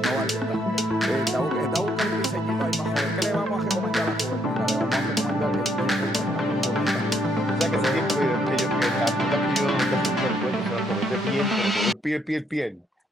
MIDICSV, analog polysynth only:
0, 0, Header, 1, 2, 480
1, 0, Start_track
1, 0, Tempo, 487805
1, 527, Time_signature, 4, 2, 24, 8
1, 11734, End_track
2, 0, Start_track
2, 0, Title_t, "Analog polysynth"
2, 0, Program_c, 0, 90
2, 0, Note_on_c, 0, 45, 74
2, 0, Note_on_c, 0, 52, 68
2, 0, Note_on_c, 0, 57, 85
2, 499, Note_off_c, 0, 45, 0
2, 499, Note_off_c, 0, 52, 0
2, 499, Note_off_c, 0, 57, 0
2, 527, Note_on_c, 0, 45, 98
2, 527, Note_on_c, 0, 52, 84
2, 527, Note_on_c, 0, 57, 100
2, 860, Note_off_c, 0, 45, 0
2, 860, Note_off_c, 0, 52, 0
2, 860, Note_off_c, 0, 57, 0
2, 889, Note_on_c, 0, 45, 90
2, 889, Note_on_c, 0, 52, 85
2, 889, Note_on_c, 0, 57, 107
2, 1219, Note_off_c, 0, 45, 0
2, 1219, Note_off_c, 0, 52, 0
2, 1219, Note_off_c, 0, 57, 0
2, 1246, Note_on_c, 0, 45, 78
2, 1246, Note_on_c, 0, 57, 82
2, 1247, Note_on_c, 0, 52, 71
2, 2419, Note_off_c, 0, 45, 0
2, 2419, Note_off_c, 0, 52, 0
2, 2419, Note_off_c, 0, 57, 0
2, 2447, Note_on_c, 0, 45, 94
2, 2447, Note_on_c, 0, 52, 85
2, 2447, Note_on_c, 0, 57, 98
2, 2780, Note_off_c, 0, 45, 0
2, 2780, Note_off_c, 0, 52, 0
2, 2780, Note_off_c, 0, 57, 0
2, 2809, Note_on_c, 0, 45, 93
2, 2809, Note_on_c, 0, 52, 90
2, 2809, Note_on_c, 0, 57, 107
2, 3139, Note_off_c, 0, 45, 0
2, 3139, Note_off_c, 0, 52, 0
2, 3139, Note_off_c, 0, 57, 0
2, 3167, Note_on_c, 0, 45, 76
2, 3167, Note_on_c, 0, 52, 69
2, 3167, Note_on_c, 0, 57, 88
2, 3624, Note_off_c, 0, 45, 0
2, 3624, Note_off_c, 0, 52, 0
2, 3624, Note_off_c, 0, 57, 0
2, 3647, Note_on_c, 0, 45, 82
2, 3647, Note_on_c, 0, 52, 78
2, 3647, Note_on_c, 0, 57, 90
2, 3740, Note_off_c, 0, 45, 0
2, 3740, Note_off_c, 0, 52, 0
2, 3740, Note_off_c, 0, 57, 0
2, 3769, Note_on_c, 0, 52, 70
2, 3769, Note_on_c, 0, 57, 86
2, 3770, Note_on_c, 0, 45, 81
2, 3859, Note_off_c, 0, 52, 0
2, 3859, Note_off_c, 0, 57, 0
2, 3860, Note_off_c, 0, 45, 0
2, 3888, Note_on_c, 0, 45, 82
2, 3888, Note_on_c, 0, 52, 70
2, 3888, Note_on_c, 0, 57, 89
2, 4340, Note_off_c, 0, 45, 0
2, 4340, Note_off_c, 0, 52, 0
2, 4340, Note_off_c, 0, 57, 0
2, 4367, Note_on_c, 0, 48, 85
2, 4367, Note_on_c, 0, 55, 83
2, 4367, Note_on_c, 0, 60, 97
2, 4700, Note_off_c, 0, 48, 0
2, 4700, Note_off_c, 0, 55, 0
2, 4700, Note_off_c, 0, 60, 0
2, 4728, Note_on_c, 0, 55, 81
2, 4728, Note_on_c, 0, 60, 93
2, 4729, Note_on_c, 0, 48, 85
2, 5059, Note_off_c, 0, 48, 0
2, 5059, Note_off_c, 0, 55, 0
2, 5059, Note_off_c, 0, 60, 0
2, 5086, Note_on_c, 0, 48, 76
2, 5086, Note_on_c, 0, 60, 80
2, 5087, Note_on_c, 0, 55, 68
2, 5308, Note_off_c, 0, 48, 0
2, 5308, Note_off_c, 0, 55, 0
2, 5308, Note_off_c, 0, 60, 0
2, 5327, Note_on_c, 0, 48, 85
2, 5327, Note_on_c, 0, 55, 80
2, 5327, Note_on_c, 0, 60, 95
2, 5660, Note_off_c, 0, 48, 0
2, 5660, Note_off_c, 0, 55, 0
2, 5660, Note_off_c, 0, 60, 0
2, 5689, Note_on_c, 0, 48, 87
2, 5689, Note_on_c, 0, 55, 76
2, 5689, Note_on_c, 0, 60, 93
2, 6019, Note_off_c, 0, 48, 0
2, 6019, Note_off_c, 0, 55, 0
2, 6019, Note_off_c, 0, 60, 0
2, 6048, Note_on_c, 0, 48, 76
2, 6048, Note_on_c, 0, 55, 64
2, 6048, Note_on_c, 0, 60, 80
2, 6269, Note_off_c, 0, 48, 0
2, 6269, Note_off_c, 0, 55, 0
2, 6269, Note_off_c, 0, 60, 0
2, 6287, Note_on_c, 0, 48, 95
2, 6287, Note_on_c, 0, 55, 86
2, 6287, Note_on_c, 0, 60, 104
2, 6620, Note_off_c, 0, 48, 0
2, 6620, Note_off_c, 0, 55, 0
2, 6620, Note_off_c, 0, 60, 0
2, 6648, Note_on_c, 0, 55, 85
2, 6648, Note_on_c, 0, 60, 97
2, 6649, Note_on_c, 0, 48, 93
2, 6979, Note_off_c, 0, 48, 0
2, 6979, Note_off_c, 0, 55, 0
2, 6979, Note_off_c, 0, 60, 0
2, 7007, Note_on_c, 0, 55, 65
2, 7007, Note_on_c, 0, 60, 81
2, 7008, Note_on_c, 0, 48, 74
2, 7229, Note_off_c, 0, 48, 0
2, 7229, Note_off_c, 0, 55, 0
2, 7229, Note_off_c, 0, 60, 0
2, 7248, Note_on_c, 0, 48, 86
2, 7248, Note_on_c, 0, 55, 84
2, 7248, Note_on_c, 0, 60, 99
2, 7580, Note_off_c, 0, 48, 0
2, 7580, Note_off_c, 0, 55, 0
2, 7580, Note_off_c, 0, 60, 0
2, 7608, Note_on_c, 0, 48, 90
2, 7608, Note_on_c, 0, 55, 85
2, 7608, Note_on_c, 0, 60, 97
2, 7939, Note_off_c, 0, 48, 0
2, 7939, Note_off_c, 0, 55, 0
2, 7939, Note_off_c, 0, 60, 0
2, 7967, Note_on_c, 0, 48, 77
2, 7967, Note_on_c, 0, 55, 69
2, 7968, Note_on_c, 0, 60, 88
2, 8189, Note_off_c, 0, 48, 0
2, 8189, Note_off_c, 0, 55, 0
2, 8189, Note_off_c, 0, 60, 0
2, 8207, Note_on_c, 0, 48, 92
2, 8207, Note_on_c, 0, 55, 86
2, 8207, Note_on_c, 0, 60, 98
2, 8540, Note_off_c, 0, 48, 0
2, 8540, Note_off_c, 0, 55, 0
2, 8540, Note_off_c, 0, 60, 0
2, 8569, Note_on_c, 0, 48, 93
2, 8569, Note_on_c, 0, 55, 85
2, 8569, Note_on_c, 0, 60, 105
2, 8669, Note_off_c, 0, 48, 0
2, 8669, Note_off_c, 0, 55, 0
2, 8669, Note_off_c, 0, 60, 0
2, 8687, Note_on_c, 0, 48, 93
2, 8687, Note_on_c, 0, 55, 88
2, 8687, Note_on_c, 0, 60, 99
2, 9020, Note_off_c, 0, 48, 0
2, 9020, Note_off_c, 0, 55, 0
2, 9020, Note_off_c, 0, 60, 0
2, 9048, Note_on_c, 0, 60, 116
2, 9049, Note_on_c, 0, 48, 99
2, 9049, Note_on_c, 0, 55, 91
2, 9148, Note_off_c, 0, 48, 0
2, 9148, Note_off_c, 0, 60, 0
2, 9149, Note_off_c, 0, 55, 0
2, 9167, Note_on_c, 0, 48, 89
2, 9167, Note_on_c, 0, 55, 85
2, 9167, Note_on_c, 0, 60, 107
2, 9500, Note_off_c, 0, 48, 0
2, 9500, Note_off_c, 0, 55, 0
2, 9500, Note_off_c, 0, 60, 0
2, 9530, Note_on_c, 0, 48, 97
2, 9530, Note_on_c, 0, 55, 87
2, 9530, Note_on_c, 0, 60, 105
2, 9629, Note_off_c, 0, 48, 0
2, 9629, Note_off_c, 0, 55, 0
2, 9629, Note_off_c, 0, 60, 0
2, 9648, Note_on_c, 0, 48, 96
2, 9648, Note_on_c, 0, 55, 88
2, 9648, Note_on_c, 0, 60, 110
2, 9980, Note_off_c, 0, 60, 0
2, 9981, Note_off_c, 0, 48, 0
2, 9981, Note_off_c, 0, 55, 0
2, 10010, Note_on_c, 0, 48, 105
2, 10010, Note_on_c, 0, 55, 99
2, 10010, Note_on_c, 0, 60, 117
2, 10109, Note_off_c, 0, 48, 0
2, 10109, Note_off_c, 0, 55, 0
2, 10109, Note_off_c, 0, 60, 0
2, 11734, End_track
0, 0, End_of_file